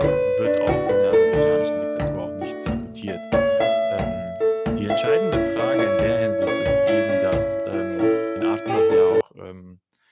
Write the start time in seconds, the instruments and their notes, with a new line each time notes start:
0.01 steel-string acoustic guitar D3 B4, kick
0.44 steel-string acoustic guitar D4
0.67 steel-string acoustic guitar D3 F#4, kick
0.89 steel-string acoustic guitar B4
1.10 steel-string acoustic guitar A3 A4
1.33 steel-string acoustic guitar D3 D4, kick
2.00 steel-string acoustic guitar D3, kick
2.41 steel-string acoustic guitar F#4
2.66 steel-string acoustic guitar A3, kick
3.08 steel-string acoustic guitar E5
3.32 steel-string acoustic guitar A3 C#5, kick
3.60 steel-string acoustic guitar E5
3.99 steel-string acoustic guitar A3 E5, kick
4.40 steel-string acoustic guitar A4
4.66 steel-string acoustic guitar A3, kick
4.90 steel-string acoustic guitar E5
5.07 steel-string acoustic guitar A4
5.32 steel-string acoustic guitar A2 C#4 E4, kick
5.59 steel-string acoustic guitar C#5
5.74 steel-string acoustic guitar E4
5.79 steel-string acoustic guitar C#5
5.99 steel-string acoustic guitar A2, kick
6.42 steel-string acoustic guitar C#4
6.47 steel-string acoustic guitar C#5
6.66 steel-string acoustic guitar A2 C#4, kick
6.87 steel-string acoustic guitar E4
7.09 steel-string acoustic guitar C#4
7.32 steel-string acoustic guitar A2, kick
7.72 steel-string acoustic guitar E4
7.99 steel-string acoustic guitar A2 C#4 E4 A4
8.40 steel-string acoustic guitar E4
8.66 steel-string acoustic guitar A2 C#4 A4
8.89 steel-string acoustic guitar C#4 A4
9.07 steel-string acoustic guitar E3
9.13 steel-string acoustic guitar C#4 A4